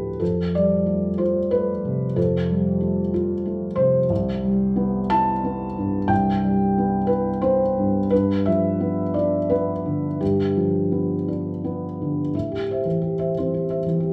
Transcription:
Already playing: D2 A2 F3 A3 F4 G4 A4 B4
0.20 F2 A4
0.55 G3 D5
0.86 A3
1.18 F4 C5
1.51 A3 B4
1.85 C3
2.16 F2 A4
2.50 G3
2.81 A3
3.14 F4
3.46 A3
3.76 C3 C5
4.10 C2
4.44 G3
4.76 B3
5.10 E4 A5
5.44 B3
5.78 G2
6.08 C2 G5
6.45 G3
6.78 B3
7.07 E4 B4
7.42 B3 C5
7.78 G2
8.10 G2 B4
8.46 F3 E5
8.80 B3
9.14 D4 D5
9.50 B3 B4
9.86 D3
10.21 G2 G4
10.56 F3
10.92 B3
11.28 D4
11.64 B3
12.02 D3
12.34 A2 E5
12.52 G4
12.71 C5 E5
12.85 E3
13.02 G4
13.19 C5 E5
13.38 E3 C4 C5
13.54 G4
13.70 C5 E5
13.86 E3
14.00 G4

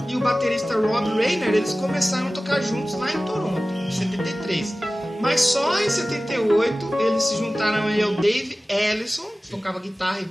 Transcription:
Already playing: E3 G#3 A#3 E4 G#4 A#4
0.00 C#3
0.21 C#3 C#4 C#5
0.63 E3
0.83 D#3 G#3 G#4
1.04 D#3
1.25 F#3
1.46 F#3 D#4 F#4
1.68 D#3
1.88 D#3 A#3 A#4
2.31 F#3
2.51 D#3 G#3 G#4
2.72 D#3
2.93 F#3
3.14 F#3 D#4 F#4
3.35 D#3
3.56 D#3 A#3 A#4
3.98 F#3
4.19 E3 A#3 A#4
4.40 E3
4.61 G#3
4.82 G#3 G#4 E5
5.03 E3
5.24 E3 B3 B4
5.66 G#3
5.87 C#3 A#3 A#4
6.08 C#3
6.29 E3
6.50 G#3 E4 G#4
6.71 C#3
6.92 C#3 C#4 C#5
7.35 E3
7.54 D#3 G#3 G#4
7.76 D#3
7.97 F#3
8.18 F#3 D#4 F#4

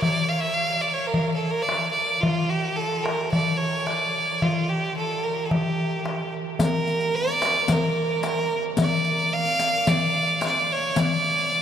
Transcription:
0.02 D5, darbuka dum
0.28 F5
0.40 E5
0.45 darbuka ka
0.54 F5
0.59 darbuka ka
0.73 darbuka ka
0.81 D5
0.93 C#5
1.07 A#4
1.14 darbuka dum
1.34 A4
1.50 A#4
1.56 darbuka ka
1.62 D5
1.69 darbuka tek
1.91 D5
1.97 darbuka ka
2.20 F4, darbuka dum
2.49 G4, darbuka ka
2.64 darbuka ka
2.76 A4, darbuka ka
2.92 darbuka ka
3.03 A#4, darbuka tek
3.31 D5, darbuka dum
3.57 C#5
3.73 darbuka ka
3.86 D5, darbuka tek
4.14 darbuka ka
4.42 F4, darbuka dum
4.69 G4, darbuka ka
4.84 darbuka ka
4.96 A4, darbuka ka
5.23 A#4
5.45 A4
5.51 G4, darbuka dum
5.79 darbuka ka
5.92 darbuka ka
6.06 darbuka tek
6.20 darbuka ka
6.33 darbuka ka
6.59 A#4, riq, darbuka dum
6.87 riq, darbuka ka
7.00 riq
7.15 D5
7.27 riq, darbuka ka
7.42 riq, darbuka tek
7.68 A#4, riq, darbuka dum
7.97 darbuka ka
8.11 darbuka ka
8.23 A#4, riq, darbuka tek
8.38 darbuka ka
8.77 riq, darbuka dum
8.81 D5
9.05 riq, darbuka ka
9.18 riq
9.34 F5
9.45 riq, darbuka ka
9.60 riq
9.87 D5, riq, darbuka dum
10.14 darbuka ka
10.28 darbuka ka
10.41 riq, darbuka tek
10.45 D5
10.56 darbuka ka
10.72 C#5
10.96 D5, riq, darbuka dum
11.24 riq, darbuka ka
11.38 riq

